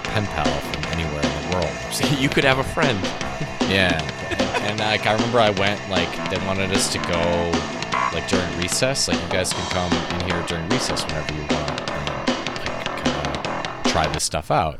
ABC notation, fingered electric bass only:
X:1
M:4/4
L:1/8
Q:1/4=152
K:Dmix
V:1 name="Fingered electric bass" clef=bass
A,,, A,,, A,,, A,,, A,,,2 A,,, A,,, | A,,, A,,, A,,,2 A,,,2 A,,, A,,, | C,, C,, C,, C,, C,,2 C,, C,, | C,, C,, C,,2 C,,2 C,, E,, |
D,, D,, D,, D,, D,,2 D,, A,,, | B,,, B,,, B,,,2 B,,,2 B,,, B,,, | [K:C] E,,, E,,, E,,, E,,, E,,, E,,, E,,, E,,, | E,,, E,,, E,,, E,,, E,,, E,,, E,,, E,,, |
E,,, E,,, E,,, E,,, E,,, E,,, E,,, E,,, |]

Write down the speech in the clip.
pen pal from anywhere in the world or something. you like could have a friend. Yeah, but and, and like I remember I went like they wanted us to go like during recess. Like you guys can come in here during recess whenever you want and like kind of try this stuff out.